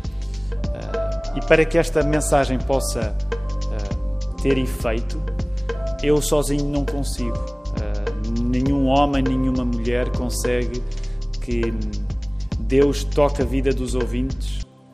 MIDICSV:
0, 0, Header, 1, 3, 480
1, 0, Start_track
1, 0, Tempo, 594059
1, 1236, Time_signature, 4, 2, 24, 8
1, 11819, End_track
2, 0, Start_track
2, 0, Title_t, "Sub bass"
2, 0, Program_c, 0, 38
2, 34, Note_on_c, 0, 31, 79
2, 960, Note_off_c, 0, 31, 0
2, 994, Note_on_c, 0, 26, 88
2, 1566, Note_off_c, 0, 26, 0
2, 1619, Note_on_c, 0, 31, 108
2, 1921, Note_off_c, 0, 31, 0
2, 1963, Note_on_c, 0, 31, 83
2, 2155, Note_off_c, 0, 31, 0
2, 2203, Note_on_c, 0, 31, 90
2, 2395, Note_off_c, 0, 31, 0
2, 2441, Note_on_c, 0, 31, 95
2, 3123, Note_off_c, 0, 31, 0
2, 3158, Note_on_c, 0, 31, 105
2, 3488, Note_off_c, 0, 31, 0
2, 3540, Note_on_c, 0, 31, 104
2, 3842, Note_off_c, 0, 31, 0
2, 3878, Note_on_c, 0, 31, 83
2, 4801, Note_off_c, 0, 31, 0
2, 4840, Note_on_c, 0, 26, 86
2, 5409, Note_off_c, 0, 26, 0
2, 5461, Note_on_c, 0, 31, 108
2, 5762, Note_off_c, 0, 31, 0
2, 5796, Note_on_c, 0, 31, 83
2, 5992, Note_off_c, 0, 31, 0
2, 6180, Note_on_c, 0, 31, 105
2, 6255, Note_off_c, 0, 31, 0
2, 6278, Note_on_c, 0, 31, 85
2, 6962, Note_off_c, 0, 31, 0
2, 6996, Note_on_c, 0, 31, 109
2, 7327, Note_off_c, 0, 31, 0
2, 7381, Note_on_c, 0, 31, 109
2, 7682, Note_off_c, 0, 31, 0
2, 7716, Note_on_c, 0, 31, 86
2, 8641, Note_off_c, 0, 31, 0
2, 8675, Note_on_c, 0, 26, 86
2, 9246, Note_off_c, 0, 26, 0
2, 9297, Note_on_c, 0, 31, 113
2, 9600, Note_off_c, 0, 31, 0
2, 9635, Note_on_c, 0, 31, 83
2, 9831, Note_off_c, 0, 31, 0
2, 9874, Note_on_c, 0, 31, 84
2, 10071, Note_off_c, 0, 31, 0
2, 10116, Note_on_c, 0, 31, 91
2, 10801, Note_off_c, 0, 31, 0
2, 10834, Note_on_c, 0, 31, 107
2, 11166, Note_off_c, 0, 31, 0
2, 11218, Note_on_c, 0, 31, 106
2, 11521, Note_off_c, 0, 31, 0
2, 11553, Note_on_c, 0, 31, 84
2, 11819, Note_off_c, 0, 31, 0
2, 11819, End_track
3, 0, Start_track
3, 0, Title_t, "Drums"
3, 36, Note_on_c, 9, 36, 61
3, 36, Note_on_c, 9, 82, 77
3, 117, Note_off_c, 9, 36, 0
3, 117, Note_off_c, 9, 82, 0
3, 175, Note_on_c, 9, 42, 45
3, 179, Note_on_c, 9, 82, 34
3, 256, Note_off_c, 9, 42, 0
3, 259, Note_off_c, 9, 82, 0
3, 274, Note_on_c, 9, 42, 58
3, 278, Note_on_c, 9, 82, 44
3, 355, Note_off_c, 9, 42, 0
3, 359, Note_off_c, 9, 82, 0
3, 419, Note_on_c, 9, 37, 35
3, 500, Note_off_c, 9, 37, 0
3, 517, Note_on_c, 9, 36, 105
3, 521, Note_on_c, 9, 82, 79
3, 598, Note_off_c, 9, 36, 0
3, 602, Note_off_c, 9, 82, 0
3, 661, Note_on_c, 9, 42, 44
3, 664, Note_on_c, 9, 82, 32
3, 741, Note_off_c, 9, 42, 0
3, 745, Note_off_c, 9, 82, 0
3, 759, Note_on_c, 9, 37, 107
3, 759, Note_on_c, 9, 42, 57
3, 763, Note_on_c, 9, 82, 44
3, 840, Note_off_c, 9, 37, 0
3, 840, Note_off_c, 9, 42, 0
3, 844, Note_off_c, 9, 82, 0
3, 903, Note_on_c, 9, 42, 34
3, 907, Note_on_c, 9, 82, 33
3, 984, Note_off_c, 9, 42, 0
3, 988, Note_off_c, 9, 82, 0
3, 1003, Note_on_c, 9, 42, 45
3, 1007, Note_on_c, 9, 82, 72
3, 1084, Note_off_c, 9, 42, 0
3, 1088, Note_off_c, 9, 82, 0
3, 1145, Note_on_c, 9, 42, 42
3, 1149, Note_on_c, 9, 82, 34
3, 1193, Note_off_c, 9, 42, 0
3, 1193, Note_on_c, 9, 42, 58
3, 1230, Note_off_c, 9, 82, 0
3, 1242, Note_off_c, 9, 42, 0
3, 1242, Note_on_c, 9, 42, 58
3, 1246, Note_on_c, 9, 82, 46
3, 1323, Note_off_c, 9, 42, 0
3, 1327, Note_off_c, 9, 82, 0
3, 1390, Note_on_c, 9, 82, 33
3, 1471, Note_off_c, 9, 82, 0
3, 1487, Note_on_c, 9, 82, 80
3, 1568, Note_off_c, 9, 82, 0
3, 1625, Note_on_c, 9, 42, 42
3, 1629, Note_on_c, 9, 82, 33
3, 1706, Note_off_c, 9, 42, 0
3, 1709, Note_off_c, 9, 82, 0
3, 1724, Note_on_c, 9, 37, 108
3, 1724, Note_on_c, 9, 42, 58
3, 1728, Note_on_c, 9, 82, 46
3, 1805, Note_off_c, 9, 37, 0
3, 1805, Note_off_c, 9, 42, 0
3, 1809, Note_off_c, 9, 82, 0
3, 1868, Note_on_c, 9, 82, 35
3, 1948, Note_off_c, 9, 82, 0
3, 1962, Note_on_c, 9, 42, 29
3, 1966, Note_on_c, 9, 82, 80
3, 2043, Note_off_c, 9, 42, 0
3, 2047, Note_off_c, 9, 82, 0
3, 2102, Note_on_c, 9, 36, 63
3, 2106, Note_on_c, 9, 42, 46
3, 2109, Note_on_c, 9, 82, 35
3, 2182, Note_off_c, 9, 36, 0
3, 2186, Note_off_c, 9, 42, 0
3, 2190, Note_off_c, 9, 82, 0
3, 2204, Note_on_c, 9, 42, 58
3, 2208, Note_on_c, 9, 82, 49
3, 2285, Note_off_c, 9, 42, 0
3, 2289, Note_off_c, 9, 82, 0
3, 2350, Note_on_c, 9, 82, 33
3, 2430, Note_off_c, 9, 82, 0
3, 2440, Note_on_c, 9, 36, 108
3, 2443, Note_on_c, 9, 42, 31
3, 2447, Note_on_c, 9, 82, 82
3, 2521, Note_off_c, 9, 36, 0
3, 2524, Note_off_c, 9, 42, 0
3, 2528, Note_off_c, 9, 82, 0
3, 2583, Note_on_c, 9, 42, 43
3, 2587, Note_on_c, 9, 82, 33
3, 2664, Note_off_c, 9, 42, 0
3, 2668, Note_off_c, 9, 82, 0
3, 2682, Note_on_c, 9, 37, 103
3, 2682, Note_on_c, 9, 42, 55
3, 2685, Note_on_c, 9, 82, 46
3, 2762, Note_off_c, 9, 37, 0
3, 2762, Note_off_c, 9, 42, 0
3, 2766, Note_off_c, 9, 82, 0
3, 2824, Note_on_c, 9, 42, 32
3, 2828, Note_on_c, 9, 82, 33
3, 2905, Note_off_c, 9, 42, 0
3, 2908, Note_off_c, 9, 82, 0
3, 2920, Note_on_c, 9, 42, 41
3, 2924, Note_on_c, 9, 82, 77
3, 3001, Note_off_c, 9, 42, 0
3, 3005, Note_off_c, 9, 82, 0
3, 3063, Note_on_c, 9, 42, 41
3, 3067, Note_on_c, 9, 82, 34
3, 3112, Note_off_c, 9, 42, 0
3, 3112, Note_on_c, 9, 42, 54
3, 3148, Note_off_c, 9, 82, 0
3, 3159, Note_on_c, 9, 36, 114
3, 3162, Note_off_c, 9, 42, 0
3, 3162, Note_on_c, 9, 42, 58
3, 3166, Note_on_c, 9, 82, 48
3, 3239, Note_off_c, 9, 36, 0
3, 3242, Note_off_c, 9, 42, 0
3, 3246, Note_off_c, 9, 82, 0
3, 3403, Note_on_c, 9, 82, 81
3, 3484, Note_off_c, 9, 82, 0
3, 3542, Note_on_c, 9, 42, 40
3, 3546, Note_on_c, 9, 82, 34
3, 3623, Note_off_c, 9, 42, 0
3, 3627, Note_off_c, 9, 82, 0
3, 3639, Note_on_c, 9, 37, 108
3, 3639, Note_on_c, 9, 42, 54
3, 3643, Note_on_c, 9, 82, 50
3, 3720, Note_off_c, 9, 37, 0
3, 3720, Note_off_c, 9, 42, 0
3, 3724, Note_off_c, 9, 82, 0
3, 3878, Note_on_c, 9, 36, 62
3, 3882, Note_on_c, 9, 82, 82
3, 3959, Note_off_c, 9, 36, 0
3, 3963, Note_off_c, 9, 82, 0
3, 4021, Note_on_c, 9, 42, 44
3, 4024, Note_on_c, 9, 82, 34
3, 4101, Note_off_c, 9, 42, 0
3, 4105, Note_off_c, 9, 82, 0
3, 4118, Note_on_c, 9, 42, 54
3, 4122, Note_on_c, 9, 82, 47
3, 4199, Note_off_c, 9, 42, 0
3, 4203, Note_off_c, 9, 82, 0
3, 4263, Note_on_c, 9, 37, 33
3, 4344, Note_off_c, 9, 37, 0
3, 4357, Note_on_c, 9, 36, 103
3, 4363, Note_on_c, 9, 82, 82
3, 4438, Note_off_c, 9, 36, 0
3, 4443, Note_off_c, 9, 82, 0
3, 4504, Note_on_c, 9, 42, 42
3, 4508, Note_on_c, 9, 82, 34
3, 4585, Note_off_c, 9, 42, 0
3, 4588, Note_off_c, 9, 82, 0
3, 4600, Note_on_c, 9, 37, 99
3, 4600, Note_on_c, 9, 42, 54
3, 4604, Note_on_c, 9, 82, 46
3, 4681, Note_off_c, 9, 37, 0
3, 4681, Note_off_c, 9, 42, 0
3, 4685, Note_off_c, 9, 82, 0
3, 4742, Note_on_c, 9, 42, 30
3, 4746, Note_on_c, 9, 82, 36
3, 4823, Note_off_c, 9, 42, 0
3, 4826, Note_off_c, 9, 82, 0
3, 4839, Note_on_c, 9, 42, 43
3, 4843, Note_on_c, 9, 82, 74
3, 4920, Note_off_c, 9, 42, 0
3, 4924, Note_off_c, 9, 82, 0
3, 4980, Note_on_c, 9, 42, 39
3, 4984, Note_on_c, 9, 82, 33
3, 5028, Note_off_c, 9, 42, 0
3, 5028, Note_on_c, 9, 42, 56
3, 5065, Note_off_c, 9, 82, 0
3, 5077, Note_off_c, 9, 42, 0
3, 5077, Note_on_c, 9, 42, 57
3, 5080, Note_on_c, 9, 82, 50
3, 5157, Note_off_c, 9, 42, 0
3, 5161, Note_off_c, 9, 82, 0
3, 5223, Note_on_c, 9, 82, 32
3, 5304, Note_off_c, 9, 82, 0
3, 5321, Note_on_c, 9, 82, 78
3, 5402, Note_off_c, 9, 82, 0
3, 5458, Note_on_c, 9, 42, 43
3, 5462, Note_on_c, 9, 82, 33
3, 5539, Note_off_c, 9, 42, 0
3, 5543, Note_off_c, 9, 82, 0
3, 5558, Note_on_c, 9, 37, 100
3, 5558, Note_on_c, 9, 42, 55
3, 5561, Note_on_c, 9, 82, 48
3, 5638, Note_off_c, 9, 37, 0
3, 5638, Note_off_c, 9, 42, 0
3, 5642, Note_off_c, 9, 82, 0
3, 5703, Note_on_c, 9, 82, 31
3, 5784, Note_off_c, 9, 82, 0
3, 5799, Note_on_c, 9, 42, 28
3, 5803, Note_on_c, 9, 82, 81
3, 5880, Note_off_c, 9, 42, 0
3, 5884, Note_off_c, 9, 82, 0
3, 5940, Note_on_c, 9, 36, 60
3, 5942, Note_on_c, 9, 42, 44
3, 5946, Note_on_c, 9, 82, 33
3, 6021, Note_off_c, 9, 36, 0
3, 6023, Note_off_c, 9, 42, 0
3, 6026, Note_off_c, 9, 82, 0
3, 6039, Note_on_c, 9, 42, 54
3, 6043, Note_on_c, 9, 82, 45
3, 6120, Note_off_c, 9, 42, 0
3, 6124, Note_off_c, 9, 82, 0
3, 6183, Note_on_c, 9, 82, 37
3, 6264, Note_off_c, 9, 82, 0
3, 6278, Note_on_c, 9, 36, 107
3, 6279, Note_on_c, 9, 42, 30
3, 6283, Note_on_c, 9, 82, 79
3, 6359, Note_off_c, 9, 36, 0
3, 6360, Note_off_c, 9, 42, 0
3, 6364, Note_off_c, 9, 82, 0
3, 6420, Note_on_c, 9, 42, 45
3, 6424, Note_on_c, 9, 82, 34
3, 6501, Note_off_c, 9, 42, 0
3, 6505, Note_off_c, 9, 82, 0
3, 6518, Note_on_c, 9, 37, 99
3, 6518, Note_on_c, 9, 42, 52
3, 6522, Note_on_c, 9, 82, 48
3, 6599, Note_off_c, 9, 37, 0
3, 6599, Note_off_c, 9, 42, 0
3, 6603, Note_off_c, 9, 82, 0
3, 6660, Note_on_c, 9, 42, 32
3, 6664, Note_on_c, 9, 82, 35
3, 6741, Note_off_c, 9, 42, 0
3, 6745, Note_off_c, 9, 82, 0
3, 6756, Note_on_c, 9, 42, 38
3, 6759, Note_on_c, 9, 82, 75
3, 6836, Note_off_c, 9, 42, 0
3, 6840, Note_off_c, 9, 82, 0
3, 6899, Note_on_c, 9, 42, 39
3, 6903, Note_on_c, 9, 82, 37
3, 6949, Note_off_c, 9, 42, 0
3, 6949, Note_on_c, 9, 42, 48
3, 6984, Note_off_c, 9, 82, 0
3, 6997, Note_on_c, 9, 36, 114
3, 6999, Note_off_c, 9, 42, 0
3, 6999, Note_on_c, 9, 42, 54
3, 7003, Note_on_c, 9, 82, 47
3, 7078, Note_off_c, 9, 36, 0
3, 7080, Note_off_c, 9, 42, 0
3, 7083, Note_off_c, 9, 82, 0
3, 7241, Note_on_c, 9, 82, 82
3, 7322, Note_off_c, 9, 82, 0
3, 7381, Note_on_c, 9, 42, 43
3, 7385, Note_on_c, 9, 82, 33
3, 7462, Note_off_c, 9, 42, 0
3, 7465, Note_off_c, 9, 82, 0
3, 7481, Note_on_c, 9, 37, 99
3, 7481, Note_on_c, 9, 42, 56
3, 7485, Note_on_c, 9, 82, 49
3, 7562, Note_off_c, 9, 37, 0
3, 7562, Note_off_c, 9, 42, 0
3, 7566, Note_off_c, 9, 82, 0
3, 7717, Note_on_c, 9, 36, 60
3, 7722, Note_on_c, 9, 82, 78
3, 7797, Note_off_c, 9, 36, 0
3, 7803, Note_off_c, 9, 82, 0
3, 7861, Note_on_c, 9, 42, 42
3, 7864, Note_on_c, 9, 82, 33
3, 7941, Note_off_c, 9, 42, 0
3, 7945, Note_off_c, 9, 82, 0
3, 7960, Note_on_c, 9, 42, 54
3, 7964, Note_on_c, 9, 82, 48
3, 8041, Note_off_c, 9, 42, 0
3, 8045, Note_off_c, 9, 82, 0
3, 8102, Note_on_c, 9, 37, 32
3, 8183, Note_off_c, 9, 37, 0
3, 8196, Note_on_c, 9, 36, 103
3, 8202, Note_on_c, 9, 82, 79
3, 8276, Note_off_c, 9, 36, 0
3, 8283, Note_off_c, 9, 82, 0
3, 8341, Note_on_c, 9, 42, 42
3, 8345, Note_on_c, 9, 82, 31
3, 8422, Note_off_c, 9, 42, 0
3, 8426, Note_off_c, 9, 82, 0
3, 8440, Note_on_c, 9, 37, 95
3, 8440, Note_on_c, 9, 42, 55
3, 8444, Note_on_c, 9, 82, 48
3, 8521, Note_off_c, 9, 37, 0
3, 8521, Note_off_c, 9, 42, 0
3, 8524, Note_off_c, 9, 82, 0
3, 8580, Note_on_c, 9, 42, 31
3, 8584, Note_on_c, 9, 82, 33
3, 8661, Note_off_c, 9, 42, 0
3, 8665, Note_off_c, 9, 82, 0
3, 8678, Note_on_c, 9, 42, 42
3, 8682, Note_on_c, 9, 82, 69
3, 8759, Note_off_c, 9, 42, 0
3, 8763, Note_off_c, 9, 82, 0
3, 8819, Note_on_c, 9, 42, 39
3, 8823, Note_on_c, 9, 82, 33
3, 8867, Note_off_c, 9, 42, 0
3, 8867, Note_on_c, 9, 42, 54
3, 8904, Note_off_c, 9, 82, 0
3, 8917, Note_off_c, 9, 42, 0
3, 8917, Note_on_c, 9, 42, 57
3, 8921, Note_on_c, 9, 82, 44
3, 8998, Note_off_c, 9, 42, 0
3, 9002, Note_off_c, 9, 82, 0
3, 9063, Note_on_c, 9, 82, 30
3, 9144, Note_off_c, 9, 82, 0
3, 9160, Note_on_c, 9, 82, 75
3, 9241, Note_off_c, 9, 82, 0
3, 9300, Note_on_c, 9, 42, 45
3, 9304, Note_on_c, 9, 82, 32
3, 9381, Note_off_c, 9, 42, 0
3, 9385, Note_off_c, 9, 82, 0
3, 9398, Note_on_c, 9, 37, 104
3, 9398, Note_on_c, 9, 42, 60
3, 9402, Note_on_c, 9, 82, 45
3, 9479, Note_off_c, 9, 37, 0
3, 9479, Note_off_c, 9, 42, 0
3, 9483, Note_off_c, 9, 82, 0
3, 9546, Note_on_c, 9, 82, 29
3, 9627, Note_off_c, 9, 82, 0
3, 9640, Note_on_c, 9, 42, 30
3, 9643, Note_on_c, 9, 82, 75
3, 9720, Note_off_c, 9, 42, 0
3, 9724, Note_off_c, 9, 82, 0
3, 9777, Note_on_c, 9, 36, 61
3, 9780, Note_on_c, 9, 42, 46
3, 9783, Note_on_c, 9, 82, 30
3, 9858, Note_off_c, 9, 36, 0
3, 9860, Note_off_c, 9, 42, 0
3, 9864, Note_off_c, 9, 82, 0
3, 9878, Note_on_c, 9, 42, 57
3, 9881, Note_on_c, 9, 82, 46
3, 9958, Note_off_c, 9, 42, 0
3, 9962, Note_off_c, 9, 82, 0
3, 10021, Note_on_c, 9, 82, 33
3, 10102, Note_off_c, 9, 82, 0
3, 10115, Note_on_c, 9, 36, 105
3, 10116, Note_on_c, 9, 42, 30
3, 10120, Note_on_c, 9, 82, 81
3, 10196, Note_off_c, 9, 36, 0
3, 10197, Note_off_c, 9, 42, 0
3, 10201, Note_off_c, 9, 82, 0
3, 10260, Note_on_c, 9, 42, 46
3, 10264, Note_on_c, 9, 82, 30
3, 10341, Note_off_c, 9, 42, 0
3, 10345, Note_off_c, 9, 82, 0
3, 10356, Note_on_c, 9, 37, 91
3, 10356, Note_on_c, 9, 42, 55
3, 10360, Note_on_c, 9, 82, 43
3, 10437, Note_off_c, 9, 37, 0
3, 10437, Note_off_c, 9, 42, 0
3, 10441, Note_off_c, 9, 82, 0
3, 10498, Note_on_c, 9, 42, 31
3, 10502, Note_on_c, 9, 82, 30
3, 10579, Note_off_c, 9, 42, 0
3, 10583, Note_off_c, 9, 82, 0
3, 10599, Note_on_c, 9, 42, 42
3, 10602, Note_on_c, 9, 82, 71
3, 10679, Note_off_c, 9, 42, 0
3, 10683, Note_off_c, 9, 82, 0
3, 10738, Note_on_c, 9, 42, 42
3, 10742, Note_on_c, 9, 82, 35
3, 10786, Note_off_c, 9, 42, 0
3, 10786, Note_on_c, 9, 42, 58
3, 10823, Note_off_c, 9, 82, 0
3, 10834, Note_off_c, 9, 42, 0
3, 10834, Note_on_c, 9, 36, 110
3, 10834, Note_on_c, 9, 42, 63
3, 10838, Note_on_c, 9, 82, 46
3, 10915, Note_off_c, 9, 36, 0
3, 10915, Note_off_c, 9, 42, 0
3, 10918, Note_off_c, 9, 82, 0
3, 11077, Note_on_c, 9, 82, 72
3, 11158, Note_off_c, 9, 82, 0
3, 11216, Note_on_c, 9, 42, 45
3, 11220, Note_on_c, 9, 82, 32
3, 11296, Note_off_c, 9, 42, 0
3, 11300, Note_off_c, 9, 82, 0
3, 11316, Note_on_c, 9, 37, 104
3, 11316, Note_on_c, 9, 42, 57
3, 11320, Note_on_c, 9, 82, 44
3, 11397, Note_off_c, 9, 37, 0
3, 11397, Note_off_c, 9, 42, 0
3, 11400, Note_off_c, 9, 82, 0
3, 11554, Note_on_c, 9, 36, 57
3, 11560, Note_on_c, 9, 82, 71
3, 11635, Note_off_c, 9, 36, 0
3, 11641, Note_off_c, 9, 82, 0
3, 11698, Note_on_c, 9, 42, 45
3, 11702, Note_on_c, 9, 82, 32
3, 11779, Note_off_c, 9, 42, 0
3, 11783, Note_off_c, 9, 82, 0
3, 11819, End_track
0, 0, End_of_file